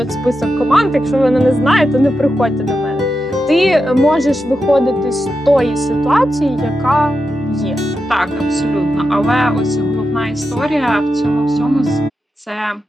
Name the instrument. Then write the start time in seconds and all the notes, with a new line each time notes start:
steel-string acoustic guitar
Already playing: D3
0.07 D2 A4
0.42 D4
0.73 D3
1.06 A3
1.37 A2 E4
1.71 F#4
2.04 A3
2.37 F#4
2.67 D2 G4
2.99 B4
3.30 D3 C5
3.64 G3
3.97 D2 B4
4.29 A4
4.61 G4
4.96 G3
5.26 D2 A4
5.58 D4
5.93 D3
6.58 A2 E4
6.92 D4
7.28 A3
7.61 E4
7.77 F#4
7.93 D2 A4
8.27 D4 E4
8.40 D4
8.59 D3
8.93 A3
9.23 A2 E4
9.57 F#4
9.93 A3
10.25 E4
10.42 F#4
10.56 D2 A4
10.88 D4
11.24 D3
11.56 A3
11.86 A2 E4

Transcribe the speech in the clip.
от список команд. Якщо вона не знає, то не приходьте до мене. Ти можеш виходити з тої ситуації, яка є. Так, абсолютно. Але ось головна історія в цьому всьому це